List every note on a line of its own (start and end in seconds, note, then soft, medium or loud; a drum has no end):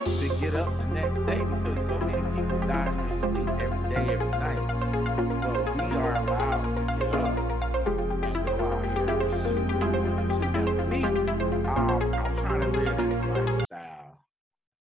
0.05 3.93 F1 medium
0.05 3.92 F3 medium
0.05 3.92 G#3 medium
0.05 1.25 G#3 medium
0.05 3.92 C4 medium
0.05 1.25 F4 medium
0.05 0.09 F4 medium
0.05 1.99 G4 medium
0.05 1.25 G4 medium
0.05 crash medium
0.18 0.23 F4 medium
0.30 0.33 C5 medium
0.43 0.48 G4 medium
0.54 0.60 E4 medium
0.67 0.72 C5 medium
0.79 0.82 F4 medium
0.91 0.97 F4 medium
1.03 1.07 C5 medium
1.16 1.21 G4 medium
1.27 1.98 G#3 medium
1.27 1.33 E4 medium
1.27 1.98 F4 medium
1.27 1.98 G4 loud
1.40 1.45 C5 loud
1.52 1.55 F4 medium
1.64 1.70 F4 medium
1.76 1.80 C5 medium
1.89 1.94 G4 loud
2.01 3.20 G#3 medium
2.01 2.06 E4 medium
2.01 3.20 F4 medium
2.01 7.82 F4 medium
2.01 3.20 G4 medium
2.13 2.19 C5 medium
2.25 2.29 F4 medium
2.38 2.43 F4 medium
2.50 2.53 C5 medium
2.62 2.67 G4 loud
2.74 2.79 E4 loud
2.86 2.92 C5 loud
2.98 3.02 F4 medium
3.11 3.16 F4 medium
3.23 3.93 G#3 medium
3.23 3.93 F4 medium
3.23 3.93 G4 loud
3.23 3.26 C5 medium
3.35 3.41 G4 medium
3.47 3.53 E4 medium
3.60 3.65 C5 loud
3.72 3.75 F4 medium
3.84 3.89 F4 medium
3.96 7.84 A#1 medium
3.96 5.15 A#3 medium
3.96 7.82 A#3 medium
3.96 5.15 C#4 medium
3.96 7.82 C#4 medium
3.96 5.15 F4 medium
3.96 3.99 F5 loud
4.08 4.14 C5 loud
4.20 4.26 G#4 loud
4.33 4.38 F5 loud
4.45 4.48 A#4 medium
4.57 4.62 A#4 medium
4.69 4.72 F5 loud
4.81 4.87 C5 medium
4.93 4.99 G#4 medium
5.06 5.11 F5 medium
5.18 5.88 A#3 loud
5.18 5.88 C#4 medium
5.18 5.88 F4 loud
5.18 5.21 A#4 medium
5.30 5.36 A#4 medium
5.42 5.46 F5 medium
5.55 5.60 C5 medium
5.67 5.72 G#4 medium
5.79 5.84 F5 medium
5.91 7.10 A#3 medium
5.91 7.10 C#4 medium
5.91 7.10 F4 medium
5.91 5.94 A#4 medium
6.03 6.09 A#4 medium
6.15 6.19 F5 medium
6.28 6.33 C5 medium
6.40 6.45 G#4 loud
6.52 6.58 F5 medium
6.64 6.67 A#4 medium
6.76 6.82 A#4 medium
6.88 6.92 F5 loud
7.01 7.06 C5 loud
7.13 7.83 A#3 medium
7.13 7.83 C#4 medium
7.13 7.83 F4 loud
7.13 7.18 G#4 loud
7.25 7.31 F5 loud
7.37 7.41 A#4 medium
7.50 7.55 A#4 medium
7.62 7.65 F5 loud
7.74 7.79 C5 loud
7.86 11.74 F1 medium
7.86 13.65 F3 medium
7.86 9.05 G#3 medium
7.86 11.72 G#3 medium
7.86 11.72 C4 medium
7.86 7.89 F4 medium
7.86 9.05 F4 medium
7.86 9.05 G4 medium
7.86 8.13 G#4 loud
7.86 11.72 G5 medium
7.98 8.04 F4 medium
8.10 8.16 G4 medium
8.23 8.28 G4 loud
8.35 8.40 E4 loud
8.47 8.53 C5 loud
8.59 8.63 F4 medium
8.59 8.95 A#4 medium
8.72 8.77 F4 medium
8.84 8.89 G4 medium
8.96 9.01 G4 loud
9.08 9.78 G#3 medium
9.08 9.14 E4 loud
9.08 9.78 F4 medium
9.08 9.78 G4 loud
9.08 9.35 G#4 medium
9.20 9.26 C5 loud
9.32 9.36 F4 medium
9.45 9.50 F4 medium
9.45 9.71 A#4 medium
9.57 9.62 G4 medium
9.69 9.75 G4 medium
9.81 11.00 G#3 medium
9.81 9.87 E4 medium
9.81 11.00 F4 medium
9.81 10.08 G4 loud
9.81 11.00 G#4 medium
9.94 9.99 C5 medium
10.05 10.09 F4 medium
10.18 10.23 F4 medium
10.30 10.36 G4 medium
10.42 10.48 G4 loud
10.54 10.60 E4 loud
10.54 10.90 G#4 medium
10.67 10.72 C5 loud
10.79 10.82 F4 medium
10.91 10.97 F4 medium
11.03 11.73 G#3 medium
11.03 11.73 F4 medium
11.03 11.30 G4 medium
11.03 11.73 G4 loud
11.03 11.09 G4 medium
11.16 11.21 G4 loud
11.28 11.33 E4 loud
11.40 11.66 G#4 medium
11.40 11.45 C5 loud
11.52 11.55 F4 medium
11.64 11.70 F4 medium
11.76 13.65 A#1 medium
11.76 12.95 A#3 medium
11.76 13.65 A#3 medium
11.76 12.95 C#4 medium
11.76 13.65 C#4 medium
11.76 12.95 F4 medium
11.76 12.03 F4 loud
11.76 11.82 C5 medium
11.89 11.94 C5 loud
12.01 12.06 G#4 medium
12.13 12.19 F5 loud
12.25 12.28 A#4 medium
12.38 12.43 A#4 medium
12.49 12.85 G4 medium
12.49 12.55 C5 medium
12.62 12.67 C5 medium
12.74 12.80 G#4 loud
12.86 12.92 F5 loud
12.98 13.65 A#3 loud
12.98 13.65 C#4 medium
12.98 13.65 F4 loud
12.98 13.25 F4 medium
12.98 13.02 A#4 medium
13.11 13.16 A#4 medium
13.23 13.28 C5 medium
13.35 13.62 G4 medium
13.35 13.41 C5 medium
13.47 13.53 G#4 loud
13.60 13.65 F5 loud